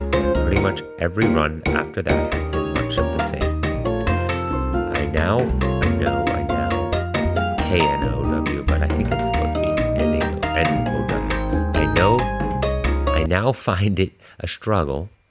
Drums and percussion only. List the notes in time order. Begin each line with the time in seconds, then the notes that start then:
0.13 high bongo, low bongo, high timbale, claves
0.35 high bongo
0.56 low bongo, high timbale, claves
1.22 low bongo, high timbale, claves
1.66 low bongo, high timbale, claves
2.09 low bongo, high timbale, claves
2.32 high bongo, high timbale, claves
2.54 high bongo
2.75 high bongo, high timbale, claves
3.19 high bongo, high timbale
3.41 high bongo, high timbale
3.63 high bongo, low bongo, high timbale, claves
3.85 high bongo
4.07 high bongo, high timbale
4.29 high timbale, claves
4.51 high bongo
4.73 high bongo
4.94 high bongo, high timbale, claves
5.17 high bongo, high timbale
5.39 high bongo, low bongo, low timbale
5.61 high bongo, high timbale
5.83 high bongo, high timbale, claves
6.05 high bongo
6.27 high bongo, high timbale, claves
6.70 high bongo, high timbale
6.92 high bongo, high timbale
7.14 high bongo, low bongo, high timbale, low timbale, claves
7.36 high bongo
7.58 high bongo, high timbale
7.80 high timbale, claves
8.02 high bongo
8.24 high bongo
8.46 high bongo, high timbale, claves
8.68 high bongo, high timbale
8.90 low bongo, high timbale
9.05 low timbale
9.12 low bongo
9.19 low timbale
9.34 high bongo, high timbale, claves
9.56 high bongo
9.77 high bongo, high timbale, claves
10.21 high bongo, high timbale
10.43 high bongo, high timbale
10.65 high bongo, low bongo, high timbale, low timbale, claves
10.87 high bongo
11.09 high bongo, high timbale
11.30 high timbale, claves
11.53 high bongo
11.75 high bongo
11.96 high bongo, high timbale, claves
12.19 high bongo, high timbale
12.40 high bongo, low bongo
12.62 high bongo, high timbale
12.84 high bongo, high timbale, claves
13.07 high bongo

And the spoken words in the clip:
and pretty much every run after that has been much of the same. I now, I know, I now, it's K N O W, but I think it's supposed to be N O W. I know, I now find it a struggle